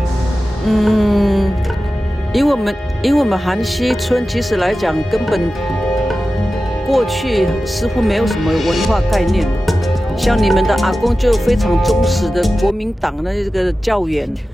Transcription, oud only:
4.59 C3
4.72 F4
5.15 F3
5.27 D#3
5.55 F3
5.97 C3
6.10 F4
6.52 F3
6.66 D#3
6.94 F3
7.35 C3
7.48 F4
7.90 F3
8.03 D#3
8.18 G#3
8.30 G#3
8.72 F3
8.85 F3
9.27 C3
9.40 F4
9.82 F3
9.95 D#3
10.22 F3
10.65 C3
10.78 F4
11.20 F3
11.32 D#3
11.60 F3
12.03 C3
12.15 F4
12.58 F3

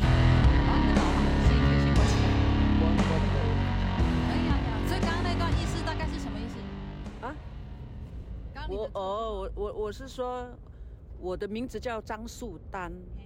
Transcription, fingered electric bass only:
Already playing: E1
0.44 C#1
1.46 C#2
1.96 C#1
2.98 F#1
3.99 E1
4.50 F#1
5.52 G1
6.03 F#1
6.53 G1
7.04 C#1
8.07 F#1
9.07 C#1

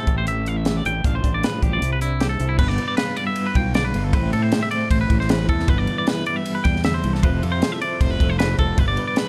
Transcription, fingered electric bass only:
0.07 A1
0.86 A1
1.05 A1
1.24 A1
1.63 A1
1.82 C2
2.40 C2
2.59 G1
3.55 B1
3.95 G1
4.13 A1
4.34 A2
4.91 A1
5.10 A1
5.49 E2
5.69 G1
6.65 E2
7.04 C2
7.24 F1
7.43 F2
8.01 F1
8.20 F1
8.59 F1
8.78 G1

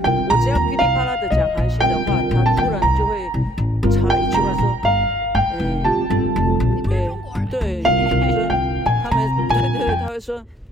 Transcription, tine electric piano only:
0.05 D3 G3 C4 F4 A#4
1.81 D3 G3 C4 F4 A#4
2.06 D3 G3 C4 F4 A#4
3.83 D3 G3 C4 F4 A#4
5.84 D3 G3 C4 F4 G4
6.10 D3 G3 C4 F4 A4
7.85 D3 G3 C4 F4 A#4
8.10 D3 G3 C4 F4 A#4
9.37 D3 G3 C4 F4 A#4

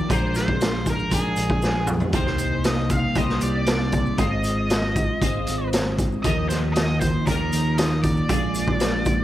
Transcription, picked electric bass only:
0.11 A#1
1.12 A#1
1.37 A#1
2.14 C2
3.16 C2
3.42 C2
4.19 G#1
5.22 G#1
5.48 G#1
6.25 D#2
7.28 D#2
7.53 D#2
8.30 A#1

